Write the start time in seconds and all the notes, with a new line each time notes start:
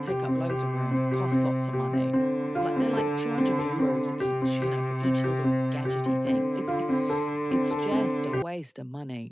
0.07 C3 G4
0.28 C4
0.50 G4
0.91 C4
1.11 G4
1.32 C4
1.73 G4
1.93 C4
2.13 D3 C4
2.55 F4
2.76 C4
2.97 A4
3.38 C4
3.59 A4
3.79 C4
4.20 C3 G4
4.42 C4
4.62 G4
5.04 C4
5.24 G4
5.44 C4
5.85 G4
6.06 C4
6.27 D3 C4
6.68 F4
6.89 C4
7.10 A4
7.51 C4
7.71 A4
7.92 C4
8.33 C3 G4